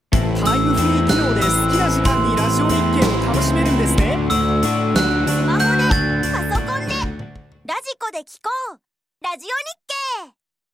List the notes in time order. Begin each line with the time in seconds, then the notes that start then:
0.12 A1 A2 E3 A3 C4 E4, kick, closed hi-hat
0.44 A1 A3 C4 E4 E6, closed hi-hat
0.76 E2 E3 A3 C4 E4, closed hi-hat
1.08 A1 A3 C4 E4 F#6, snare, closed hi-hat
1.40 A1 E3 A3 C4 E4 E6, closed hi-hat
1.72 A3 C4 E4, closed hi-hat
2.05 A1 A2 E3 A3 C4 E4 C6, kick, closed hi-hat
2.37 A1 A3 C4 E4, closed hi-hat
2.69 E2 E3 A3 C4 E4, closed hi-hat
3.01 A1 A3 C4 E4, snare, closed hi-hat
3.33 C#2 E3 A3 C4 E4, closed hi-hat
3.66 A3 C4 E4, closed hi-hat
3.98 D2 D3 A3 D4 F#4, kick, closed hi-hat
4.30 D2 A3 D4 F#4 E6, closed hi-hat
4.62 A2 D3 A3 D4 F#4, closed hi-hat
4.95 D2 A3 D4 F#4 F#6, snare, closed hi-hat
5.26 D2 D3 A3 D4 F#4, closed hi-hat
5.59 A3 D4 F#4 G6, closed hi-hat
5.90 D2 D3 A3 D4 F#4 A6, kick, closed hi-hat
6.23 D2 A3 D4 F#4, closed hi-hat
6.55 A2 D3 A3 D4 F#4, kick, closed hi-hat
6.87 D2 A3 D4 F#4, snare
7.03 kick
7.19 D2 D3 A3 D4 F#4, mid tom
7.36 kick
7.52 A3 D4 F#4, floor tom
7.68 snare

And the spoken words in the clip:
タイムフリー機能で好きな時間にラジオ日経を楽しめるんですね。スマホで、パソコンで、ラジコで聞こう。ラジオ日